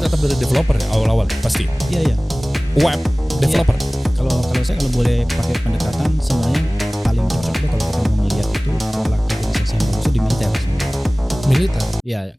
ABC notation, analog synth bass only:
X:1
M:4/4
L:1/16
Q:1/4=120
K:C#m
V:1 name="Analog synth bass" clef=bass
z C,, C,, C,, z G,,, G,,, G,,, z C,, C,, C,, z C,, C,, C,, | z G,,, C,, C,,2 E,, E,, E,, z D,, D,, D,, z C,, C,, C,, | z E,, E,, E,, z E,,, E,,, E,,, z E,, E,, E,, z E,, E,, E,, | z E,,, E,, E,,2 G,, G,, G,, z F,, E,, E,, z E,, E,, E,, |
z A,,, A,,, A,,, z A,, A,, A,, z A,,, A,,, A,,, z A,,, A,,, A,,, | z A,, A,,, A,,,2 C,, C,, C,, z B,,, B,,, B,,, z A,,, A,,, A,,, |]